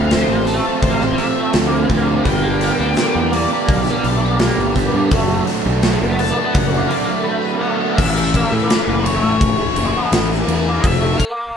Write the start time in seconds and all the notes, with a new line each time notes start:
Already playing: D2 A3 C4 F4 F5
0.11 F3 A3 C4 F4 C5, snare, open hi-hat
0.29 A1
0.46 F3 A3 C4 F4 A4, muted distorted electric guitar stroke, open hi-hat
0.64 A3 C4 F4
0.82 A1 C5, kick, open hi-hat
1.00 A3 C4 F4, snare
1.18 F3 A3 C4 F4 E5, open hi-hat
1.36 A3 C4 F4
1.53 D2 F3 A3 C4 F4, snare, open hi-hat
1.71 A3 C4 F4
1.89 D2 F3 A3 C4 F4, kick, open hi-hat
2.07 A3 C4 F4
2.24 G1 G3 B3 D4 G4 G5, kick, open hi-hat
2.43 B3 D4 G4
2.61 G3 B3 D4 G4, snare, open hi-hat
2.80 D2 B3 D4 G4
2.96 G3 B3 D4 G4, snare, open hi-hat
3.15 E2
3.32 G3 B3 D4 G4 D5, muted distorted electric guitar stroke, open hi-hat
3.49 B3 D4 G4
3.68 B1, kick, open hi-hat
3.85 B3 D4 G4, snare
4.03 B1 G3 B3 D4 G4, open hi-hat
4.22 B3 D4 G4
4.39 G3 B3 D4 G4, snare, open hi-hat
4.57 G1 B3 D4 G4
4.75 G3 B3 D4 G4, kick, open hi-hat
4.93 G2 B3 D4 G4
5.10 F#1 F#3 A3 D4 F#4, kick, open hi-hat
5.28 A3 D4 F#4
5.46 F#3 A3 D4 F#4, snare, open hi-hat
5.65 B1 A3 D4 F#4
5.81 F#3 A3 D4 F#4, snare, open hi-hat
6.01 F#1
6.18 F#3 A3 D4 F#4 A5, muted distorted electric guitar stroke, open hi-hat
6.36 A3 D4 F#4
6.55 F#1 F#5, kick, open hi-hat
6.73 A3 D4 F#4
6.89 F#3 A3 D4 F#4 D5, open hi-hat
7.08 A3 D4 F#4
7.24 F#3 A3 D4 F#4 B4
7.44 A3 D4 F#4
7.61 F#3 A3 D4 F#4 F#5
7.80 A3 D4 F#4
7.97 A1 A2 E3 A3 C#4 E4 E5, kick, crash
8.33 E3 A3 C#4 E4, kick, ride
8.52 A2
8.68 A2 E3 A3 C#4 B4, snare, ride
8.72 E4
8.87 F#1
9.04 E3 A3 C#4 C#5, ride
9.08 E4
9.23 A2 A3 C#4 E4
9.41 kick, ride
9.59 A3 C#4 E4
9.76 F#1 E3 A3 C#4 E4, ride
9.95 A3 C#4 E4
10.12 A1 A2 E3 A3 C#4 E4, snare, ride
10.48 E2 E3 A3 C#4 E4, ride
10.65 A3 C#4 E4
10.82 F1 F3 A3 C4 E5, kick, ride
10.86 F4
11.18 F3 A3 C4 F5, kick, ride